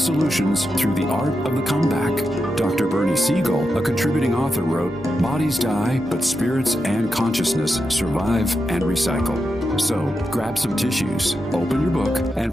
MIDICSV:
0, 0, Header, 1, 4, 480
1, 0, Start_track
1, 0, Tempo, 538600
1, 188, Time_signature, 3, 2, 24, 8
1, 10978, End_track
2, 0, Start_track
2, 0, Title_t, "Ocarina"
2, 0, Program_c, 0, 79
2, 906, Note_on_c, 0, 77, 75
2, 1146, Note_on_c, 0, 67, 95
2, 1160, Note_off_c, 0, 77, 0
2, 1643, Note_on_c, 0, 68, 95
2, 1656, Note_off_c, 0, 67, 0
2, 2108, Note_on_c, 0, 70, 91
2, 2121, Note_off_c, 0, 68, 0
2, 2581, Note_off_c, 0, 70, 0
2, 2587, Note_on_c, 0, 72, 118
2, 3073, Note_on_c, 0, 70, 99
2, 3087, Note_off_c, 0, 72, 0
2, 3786, Note_off_c, 0, 70, 0
2, 7603, Note_on_c, 0, 67, 79
2, 7832, Note_off_c, 0, 67, 0
2, 7848, Note_on_c, 0, 67, 87
2, 8108, Note_on_c, 0, 65, 81
2, 8121, Note_off_c, 0, 67, 0
2, 8350, Note_on_c, 0, 67, 95
2, 8364, Note_off_c, 0, 65, 0
2, 8567, Note_on_c, 0, 65, 90
2, 8581, Note_off_c, 0, 67, 0
2, 8811, Note_on_c, 0, 63, 90
2, 8824, Note_off_c, 0, 65, 0
2, 9063, Note_on_c, 0, 61, 82
2, 9076, Note_off_c, 0, 63, 0
2, 9545, Note_on_c, 0, 60, 69
2, 9558, Note_off_c, 0, 61, 0
2, 9778, Note_on_c, 0, 61, 73
2, 9791, Note_off_c, 0, 60, 0
2, 10153, Note_off_c, 0, 61, 0
2, 10487, Note_on_c, 0, 60, 74
2, 10943, Note_off_c, 0, 60, 0
2, 10978, End_track
3, 0, Start_track
3, 0, Title_t, "Kalimba"
3, 0, Program_c, 1, 108
3, 0, Note_on_c, 1, 53, 84
3, 0, Note_on_c, 1, 60, 79
3, 156, Note_off_c, 1, 53, 0
3, 186, Note_off_c, 1, 60, 0
3, 188, Note_on_c, 1, 53, 72
3, 188, Note_on_c, 1, 65, 85
3, 668, Note_off_c, 1, 65, 0
3, 668, Note_on_c, 1, 60, 82
3, 907, Note_off_c, 1, 60, 0
3, 910, Note_on_c, 1, 68, 74
3, 1388, Note_off_c, 1, 68, 0
3, 1597, Note_off_c, 1, 53, 0
3, 1633, Note_on_c, 1, 61, 89
3, 1638, Note_on_c, 1, 58, 75
3, 2108, Note_off_c, 1, 61, 0
3, 2116, Note_on_c, 1, 65, 81
3, 2349, Note_off_c, 1, 65, 0
3, 2352, Note_on_c, 1, 61, 74
3, 2587, Note_off_c, 1, 61, 0
3, 2593, Note_on_c, 1, 65, 81
3, 2825, Note_off_c, 1, 58, 0
3, 2828, Note_off_c, 1, 65, 0
3, 2835, Note_on_c, 1, 58, 80
3, 3061, Note_off_c, 1, 58, 0
3, 3071, Note_on_c, 1, 58, 78
3, 3073, Note_on_c, 1, 65, 97
3, 3543, Note_off_c, 1, 58, 0
3, 3546, Note_off_c, 1, 65, 0
3, 3553, Note_on_c, 1, 58, 78
3, 3786, Note_off_c, 1, 58, 0
3, 3786, Note_on_c, 1, 67, 78
3, 4261, Note_off_c, 1, 67, 0
3, 4496, Note_on_c, 1, 60, 99
3, 4505, Note_on_c, 1, 53, 78
3, 4976, Note_off_c, 1, 60, 0
3, 4983, Note_on_c, 1, 65, 85
3, 5219, Note_off_c, 1, 65, 0
3, 5219, Note_on_c, 1, 60, 75
3, 5457, Note_off_c, 1, 60, 0
3, 5457, Note_on_c, 1, 65, 75
3, 5696, Note_off_c, 1, 65, 0
3, 5699, Note_on_c, 1, 60, 78
3, 5910, Note_off_c, 1, 53, 0
3, 5932, Note_on_c, 1, 58, 69
3, 5937, Note_off_c, 1, 60, 0
3, 5939, Note_on_c, 1, 65, 93
3, 6411, Note_off_c, 1, 58, 0
3, 6416, Note_off_c, 1, 65, 0
3, 6421, Note_on_c, 1, 58, 80
3, 6654, Note_on_c, 1, 67, 77
3, 6658, Note_off_c, 1, 58, 0
3, 7134, Note_off_c, 1, 67, 0
3, 7374, Note_on_c, 1, 58, 76
3, 7853, Note_on_c, 1, 70, 69
3, 7855, Note_off_c, 1, 58, 0
3, 8094, Note_off_c, 1, 70, 0
3, 8096, Note_on_c, 1, 58, 65
3, 8336, Note_off_c, 1, 58, 0
3, 8341, Note_on_c, 1, 65, 68
3, 8574, Note_on_c, 1, 63, 70
3, 8579, Note_off_c, 1, 65, 0
3, 9057, Note_off_c, 1, 63, 0
3, 9064, Note_on_c, 1, 68, 58
3, 9543, Note_off_c, 1, 68, 0
3, 9548, Note_on_c, 1, 56, 67
3, 10026, Note_off_c, 1, 56, 0
3, 10031, Note_on_c, 1, 65, 73
3, 10266, Note_on_c, 1, 60, 87
3, 10267, Note_off_c, 1, 65, 0
3, 10743, Note_on_c, 1, 72, 68
3, 10746, Note_off_c, 1, 60, 0
3, 10978, Note_off_c, 1, 72, 0
3, 10978, End_track
4, 0, Start_track
4, 0, Title_t, "Ambient pad"
4, 0, Program_c, 2, 92
4, 0, Note_on_c, 2, 48, 76
4, 0, Note_on_c, 2, 56, 68
4, 0, Note_on_c, 2, 65, 81
4, 1594, Note_off_c, 2, 56, 0
4, 1596, Note_off_c, 2, 48, 0
4, 1643, Note_on_c, 2, 49, 76
4, 1646, Note_on_c, 2, 58, 68
4, 4466, Note_off_c, 2, 65, 0
4, 4478, Note_off_c, 2, 49, 0
4, 4479, Note_off_c, 2, 58, 0
4, 4496, Note_on_c, 2, 56, 69
4, 4501, Note_on_c, 2, 48, 79
4, 4501, Note_on_c, 2, 65, 85
4, 5919, Note_off_c, 2, 56, 0
4, 5920, Note_on_c, 2, 58, 74
4, 5922, Note_off_c, 2, 48, 0
4, 5925, Note_on_c, 2, 49, 78
4, 7347, Note_off_c, 2, 65, 0
4, 7353, Note_off_c, 2, 58, 0
4, 7356, Note_off_c, 2, 49, 0
4, 7380, Note_on_c, 2, 58, 68
4, 7382, Note_on_c, 2, 51, 73
4, 7385, Note_on_c, 2, 67, 84
4, 8806, Note_off_c, 2, 58, 0
4, 8807, Note_off_c, 2, 51, 0
4, 8809, Note_off_c, 2, 67, 0
4, 8836, Note_on_c, 2, 65, 80
4, 8847, Note_on_c, 2, 49, 70
4, 8847, Note_on_c, 2, 56, 63
4, 10258, Note_off_c, 2, 65, 0
4, 10263, Note_off_c, 2, 49, 0
4, 10276, Note_on_c, 2, 63, 84
4, 10278, Note_on_c, 2, 48, 75
4, 10978, Note_off_c, 2, 48, 0
4, 10978, Note_off_c, 2, 56, 0
4, 10978, Note_off_c, 2, 63, 0
4, 10978, End_track
0, 0, End_of_file